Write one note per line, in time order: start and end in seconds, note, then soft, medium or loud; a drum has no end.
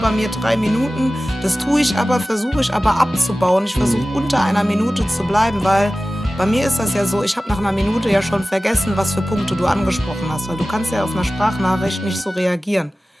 0.04 0.34 B1 medium
0.04 0.35 B2 loud
0.04 0.63 B4 medium
0.04 kick medium
0.04 crash medium
0.36 0.65 B1 medium
0.36 0.61 B2 medium
0.66 1.25 D#2 medium
0.66 1.28 D#3 loud
0.66 1.31 B4 medium
0.66 snare loud
0.66 open hi-hat soft
1.28 1.87 B1 medium
1.28 1.90 B2 loud
1.28 1.61 F#5 medium
1.28 kick loud
1.28 open hi-hat soft
1.62 2.57 F#5 loud
1.90 2.21 F#2 medium
1.90 2.21 F#3 loud
1.90 snare medium
1.90 open hi-hat soft
2.22 muted fingered electric bass stroke soft
2.22 muted overdriven electric guitar stroke medium
2.53 2.82 B1 medium
2.53 2.78 B2 medium
2.53 3.17 D#5 loud
2.53 kick medium
2.53 open hi-hat soft
2.68 snare soft
2.83 3.13 E2 medium
2.83 3.13 E3 medium
2.83 kick medium
3.13 3.45 B1 medium
3.13 3.44 B2 loud
3.13 3.25 C#5 medium
3.13 snare loud
3.13 open hi-hat soft
3.45 3.76 B4 medium
3.45 muted overdriven electric guitar stroke medium
3.45 muted fingered electric bass stroke soft
3.76 4.35 C#2 medium
3.76 4.38 C#3 loud
3.76 4.41 B4 medium
3.76 kick loud
3.76 open hi-hat soft
4.38 4.98 F#2 medium
4.38 5.00 F#3 medium
4.38 4.98 D#5 medium
4.38 snare medium
4.38 open hi-hat soft
5.00 5.30 E1 medium
5.00 5.31 E2 medium
5.00 5.60 B4 loud
5.00 kick loud
5.00 open hi-hat soft
5.32 5.61 E1 medium
5.32 5.58 E2 medium
5.62 6.21 G#1 medium
5.62 6.25 G#2 medium
5.62 5.92 B4 medium
5.62 snare loud
5.62 open hi-hat soft
5.94 6.24 D#5 medium
6.24 6.84 E1 medium
6.24 6.88 E2 loud
6.24 6.54 E5 medium
6.24 kick loud
6.24 open hi-hat medium
6.56 6.86 E5 medium
6.87 7.17 B1 medium
6.87 7.19 B2 loud
6.87 7.53 E5 medium
6.87 snare loud
6.87 open hi-hat soft
7.20 muted overdriven electric guitar stroke medium
7.20 muted fingered electric bass stroke soft
7.50 7.79 E1 medium
7.50 7.76 E2 medium
7.50 8.16 B4 medium
7.50 kick medium
7.50 open hi-hat medium
7.65 snare soft
7.80 8.11 A1 medium
7.80 8.11 A2 medium
7.80 kick medium
8.12 8.42 E1 medium
8.12 8.42 E2 loud
8.12 8.78 F#5 loud
8.12 snare loud
8.12 open hi-hat soft
8.43 muted overdriven electric guitar stroke medium
8.43 muted fingered electric bass stroke soft
8.74 9.33 F#1 medium
8.74 9.37 F#2 loud
8.74 9.40 E5 medium
8.74 kick loud
8.74 open hi-hat soft
9.06 snare soft
9.37 9.96 B1 medium
9.37 9.98 B2 loud
9.37 snare medium
9.41 9.86 E5 medium
9.52 high tom medium
9.68 mid tom medium
9.83 10.04 D#5 medium
9.83 floor tom medium
9.99 10.29 B1 medium
9.99 10.29 B2 loud
9.99 kick loud
9.99 open hi-hat soft
10.04 10.65 B4 medium
10.15 snare soft
10.30 10.60 B1 medium
10.30 10.56 B2 medium
10.61 11.20 D#2 medium
10.61 11.23 D#3 loud
10.61 snare loud
10.61 open hi-hat soft
10.66 11.23 B4 medium
11.23 11.83 B1 medium
11.23 11.86 B2 loud
11.23 kick loud
11.23 open hi-hat soft
11.28 11.59 F#5 medium
11.60 12.46 F#5 medium
11.86 12.16 F#2 medium
11.86 12.18 F#3 loud
11.86 snare medium
11.86 open hi-hat soft
12.18 muted fingered electric bass stroke soft
12.18 muted overdriven electric guitar stroke medium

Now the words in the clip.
bei mir drei Minuten. Das tue ich aber, versuche ich aber abzubauen. Ich versuche mhm. unter einer Minute zu bleiben, weil bei mir ist das ja so, ich habe nach einer Minute ja schon vergessen, was für Punkte du angesprochen hast, weil du kannst ja auf einer Sprachnachricht nicht so reagieren.